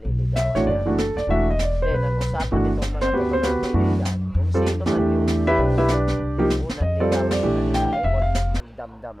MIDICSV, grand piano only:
0, 0, Header, 1, 2, 480
1, 0, Start_track
1, 0, Key_signature, 1, "major"
1, 0, Tempo, 306905
1, 84, Time_signature, 4, 2, 24, 8
1, 13452, End_track
2, 0, Start_track
2, 0, Title_t, "Grand piano"
2, 0, Program_c, 0, 0
2, 560, Note_on_c, 0, 76, 70
2, 851, Note_off_c, 0, 76, 0
2, 860, Note_on_c, 0, 73, 76
2, 873, Note_on_c, 0, 52, 51
2, 875, Note_on_c, 0, 57, 49
2, 879, Note_on_c, 0, 62, 48
2, 879, Note_on_c, 0, 66, 59
2, 1033, Note_off_c, 0, 52, 0
2, 1034, Note_off_c, 0, 57, 0
2, 1036, Note_off_c, 0, 62, 0
2, 1036, Note_off_c, 0, 66, 0
2, 1039, Note_off_c, 0, 73, 0
2, 1047, Note_on_c, 0, 74, 77
2, 1335, Note_off_c, 0, 74, 0
2, 1338, Note_on_c, 0, 52, 54
2, 1349, Note_on_c, 0, 62, 56
2, 1351, Note_on_c, 0, 57, 57
2, 1358, Note_on_c, 0, 66, 59
2, 1506, Note_off_c, 0, 52, 0
2, 1512, Note_off_c, 0, 62, 0
2, 1513, Note_off_c, 0, 57, 0
2, 1516, Note_off_c, 0, 66, 0
2, 1541, Note_on_c, 0, 69, 65
2, 1823, Note_off_c, 0, 69, 0
2, 1828, Note_on_c, 0, 74, 73
2, 2004, Note_off_c, 0, 74, 0
2, 2015, Note_on_c, 0, 52, 51
2, 2019, Note_on_c, 0, 57, 47
2, 2028, Note_on_c, 0, 62, 49
2, 2032, Note_on_c, 0, 66, 59
2, 2041, Note_on_c, 0, 76, 86
2, 2279, Note_off_c, 0, 52, 0
2, 2282, Note_off_c, 0, 57, 0
2, 2286, Note_off_c, 0, 62, 0
2, 2288, Note_off_c, 0, 66, 0
2, 2314, Note_off_c, 0, 76, 0
2, 2351, Note_on_c, 0, 75, 70
2, 2507, Note_off_c, 0, 75, 0
2, 2542, Note_on_c, 0, 74, 63
2, 2805, Note_off_c, 0, 74, 0
2, 2851, Note_on_c, 0, 72, 75
2, 2998, Note_off_c, 0, 72, 0
2, 3037, Note_on_c, 0, 71, 68
2, 3814, Note_off_c, 0, 71, 0
2, 3938, Note_on_c, 0, 52, 55
2, 3938, Note_on_c, 0, 57, 51
2, 3942, Note_on_c, 0, 62, 55
2, 3946, Note_on_c, 0, 66, 62
2, 4202, Note_off_c, 0, 52, 0
2, 4202, Note_off_c, 0, 57, 0
2, 4204, Note_off_c, 0, 62, 0
2, 4206, Note_off_c, 0, 66, 0
2, 4716, Note_on_c, 0, 72, 84
2, 4717, Note_on_c, 0, 60, 62
2, 4890, Note_off_c, 0, 72, 0
2, 4891, Note_off_c, 0, 60, 0
2, 4903, Note_on_c, 0, 67, 48
2, 4906, Note_on_c, 0, 71, 61
2, 4911, Note_on_c, 0, 59, 48
2, 4911, Note_on_c, 0, 66, 49
2, 5185, Note_off_c, 0, 67, 0
2, 5187, Note_off_c, 0, 71, 0
2, 5190, Note_off_c, 0, 59, 0
2, 5190, Note_off_c, 0, 66, 0
2, 5212, Note_on_c, 0, 72, 81
2, 5230, Note_on_c, 0, 60, 62
2, 5370, Note_on_c, 0, 71, 61
2, 5378, Note_off_c, 0, 72, 0
2, 5384, Note_on_c, 0, 67, 51
2, 5385, Note_on_c, 0, 59, 47
2, 5385, Note_on_c, 0, 66, 51
2, 5388, Note_off_c, 0, 60, 0
2, 5825, Note_off_c, 0, 67, 0
2, 5832, Note_off_c, 0, 66, 0
2, 5844, Note_on_c, 0, 57, 48
2, 5846, Note_on_c, 0, 52, 53
2, 5849, Note_on_c, 0, 62, 46
2, 5856, Note_on_c, 0, 66, 59
2, 6093, Note_off_c, 0, 71, 0
2, 6101, Note_off_c, 0, 59, 0
2, 6115, Note_off_c, 0, 57, 0
2, 6116, Note_off_c, 0, 52, 0
2, 6117, Note_off_c, 0, 62, 0
2, 6121, Note_off_c, 0, 66, 0
2, 7104, Note_on_c, 0, 55, 59
2, 7109, Note_on_c, 0, 60, 58
2, 7113, Note_on_c, 0, 65, 54
2, 7118, Note_on_c, 0, 69, 68
2, 7270, Note_off_c, 0, 55, 0
2, 7273, Note_off_c, 0, 60, 0
2, 7275, Note_off_c, 0, 65, 0
2, 7278, Note_off_c, 0, 69, 0
2, 7599, Note_on_c, 0, 52, 62
2, 7599, Note_on_c, 0, 57, 57
2, 7603, Note_on_c, 0, 62, 58
2, 7607, Note_on_c, 0, 67, 64
2, 7751, Note_off_c, 0, 52, 0
2, 7758, Note_off_c, 0, 57, 0
2, 7760, Note_off_c, 0, 62, 0
2, 7762, Note_off_c, 0, 67, 0
2, 7774, Note_on_c, 0, 52, 50
2, 7784, Note_on_c, 0, 57, 48
2, 7786, Note_on_c, 0, 62, 50
2, 7794, Note_on_c, 0, 67, 59
2, 8489, Note_off_c, 0, 52, 0
2, 8493, Note_off_c, 0, 57, 0
2, 8494, Note_off_c, 0, 62, 0
2, 8498, Note_off_c, 0, 67, 0
2, 8558, Note_on_c, 0, 64, 80
2, 8558, Note_on_c, 0, 76, 96
2, 8561, Note_on_c, 0, 67, 77
2, 8566, Note_on_c, 0, 71, 81
2, 8724, Note_off_c, 0, 67, 0
2, 8728, Note_off_c, 0, 71, 0
2, 8729, Note_off_c, 0, 64, 0
2, 8730, Note_off_c, 0, 76, 0
2, 8744, Note_on_c, 0, 74, 64
2, 8747, Note_on_c, 0, 67, 55
2, 8753, Note_on_c, 0, 62, 52
2, 9012, Note_off_c, 0, 67, 0
2, 9024, Note_off_c, 0, 74, 0
2, 9029, Note_off_c, 0, 62, 0
2, 9036, Note_on_c, 0, 67, 67
2, 9039, Note_on_c, 0, 76, 83
2, 9043, Note_on_c, 0, 64, 67
2, 9049, Note_on_c, 0, 71, 68
2, 9208, Note_off_c, 0, 67, 0
2, 9209, Note_off_c, 0, 76, 0
2, 9212, Note_off_c, 0, 64, 0
2, 9215, Note_off_c, 0, 71, 0
2, 9248, Note_on_c, 0, 62, 57
2, 9249, Note_on_c, 0, 67, 57
2, 9250, Note_on_c, 0, 71, 58
2, 9254, Note_on_c, 0, 74, 71
2, 9676, Note_off_c, 0, 71, 0
2, 9950, Note_off_c, 0, 62, 0
2, 9951, Note_off_c, 0, 67, 0
2, 9954, Note_off_c, 0, 74, 0
2, 9983, Note_on_c, 0, 53, 72
2, 9991, Note_on_c, 0, 58, 65
2, 9991, Note_on_c, 0, 63, 67
2, 10001, Note_on_c, 0, 67, 78
2, 10148, Note_off_c, 0, 53, 0
2, 10152, Note_off_c, 0, 58, 0
2, 10152, Note_off_c, 0, 63, 0
2, 10157, Note_off_c, 0, 67, 0
2, 10667, Note_on_c, 0, 75, 68
2, 10944, Note_off_c, 0, 75, 0
2, 10951, Note_on_c, 0, 74, 71
2, 10952, Note_on_c, 0, 55, 60
2, 10956, Note_on_c, 0, 60, 60
2, 10962, Note_on_c, 0, 65, 55
2, 10966, Note_on_c, 0, 69, 69
2, 11124, Note_off_c, 0, 74, 0
2, 11142, Note_on_c, 0, 72, 63
2, 11421, Note_off_c, 0, 72, 0
2, 11435, Note_on_c, 0, 74, 76
2, 11572, Note_off_c, 0, 55, 0
2, 11574, Note_off_c, 0, 60, 0
2, 11577, Note_off_c, 0, 65, 0
2, 11579, Note_off_c, 0, 69, 0
2, 11621, Note_on_c, 0, 52, 51
2, 11623, Note_on_c, 0, 57, 47
2, 11629, Note_on_c, 0, 62, 45
2, 11630, Note_on_c, 0, 67, 60
2, 11874, Note_off_c, 0, 74, 0
2, 12110, Note_on_c, 0, 79, 78
2, 12329, Note_off_c, 0, 52, 0
2, 12330, Note_off_c, 0, 57, 0
2, 12333, Note_off_c, 0, 62, 0
2, 12333, Note_off_c, 0, 67, 0
2, 12385, Note_off_c, 0, 79, 0
2, 12398, Note_on_c, 0, 77, 81
2, 12566, Note_off_c, 0, 77, 0
2, 12579, Note_on_c, 0, 76, 72
2, 12762, Note_off_c, 0, 76, 0
2, 12785, Note_on_c, 0, 76, 54
2, 12818, Note_off_c, 0, 76, 0
2, 12854, Note_on_c, 0, 77, 73
2, 13302, Note_off_c, 0, 77, 0
2, 13452, End_track
0, 0, End_of_file